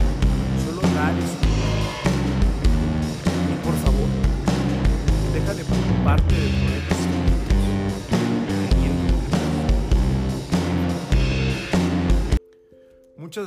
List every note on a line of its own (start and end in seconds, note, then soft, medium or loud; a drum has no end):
0.00 kick medium
0.22 0.61 C2 medium
0.22 kick loud
0.22 open hi-hat medium
0.60 open hi-hat medium
0.82 1.21 F2 medium
0.82 snare medium
0.82 open hi-hat medium
1.21 open hi-hat medium
1.43 1.82 G#1 loud
1.43 kick loud
1.43 crash loud
1.81 open hi-hat medium
2.04 2.43 C2 loud
2.04 snare loud
2.04 open hi-hat medium
2.25 snare soft
2.42 kick medium
2.42 open hi-hat medium
2.64 3.04 D#2 medium
2.64 kick loud
2.64 open hi-hat medium
3.02 open hi-hat medium
3.25 3.50 F2 loud
3.25 snare loud
3.25 open hi-hat medium
3.64 3.79 D#2 medium
3.64 open hi-hat medium
3.86 4.25 C2 loud
3.86 kick loud
3.86 open hi-hat medium
4.24 kick medium
4.24 open hi-hat medium
4.46 4.86 C2 loud
4.46 snare loud
4.46 open hi-hat medium
4.68 snare soft
4.85 kick medium
4.85 open hi-hat medium
5.08 5.47 G#1 medium
5.08 kick loud
5.08 open hi-hat medium
5.46 open hi-hat medium
5.69 6.07 B1 medium
5.69 snare medium
5.89 mid tom medium
6.08 mid tom loud
6.18 kick loud
6.30 6.68 C2 loud
6.30 kick loud
6.30 open hi-hat medium
6.30 crash loud
6.67 open hi-hat medium
6.90 7.29 F2 medium
6.90 snare loud
6.90 open hi-hat medium
7.11 snare soft
7.28 kick medium
7.28 open hi-hat medium
7.50 7.89 G2 medium
7.50 kick loud
7.50 open hi-hat medium
7.89 open hi-hat medium
8.11 8.35 A#2 medium
8.11 snare loud
8.11 open hi-hat medium
8.49 8.63 G2 medium
8.49 open hi-hat medium
8.71 9.10 F2 loud
8.71 kick loud
8.71 open hi-hat medium
9.09 kick medium
9.09 open hi-hat medium
9.31 9.70 D#2 loud
9.31 snare loud
9.31 open hi-hat medium
9.69 kick medium
9.69 open hi-hat medium
9.91 10.30 C2 medium
9.91 kick loud
9.91 open hi-hat medium
10.29 open hi-hat medium
10.52 10.90 F2 medium
10.52 snare loud
10.52 open hi-hat medium
10.89 open hi-hat medium
11.12 11.51 C2 loud
11.12 kick loud
11.12 crash loud
11.50 open hi-hat medium
11.72 12.11 F2 loud
11.72 snare loud
11.72 open hi-hat medium
12.10 kick medium
12.10 open hi-hat medium
12.32 12.37 G2 medium
12.32 kick loud
12.32 open hi-hat medium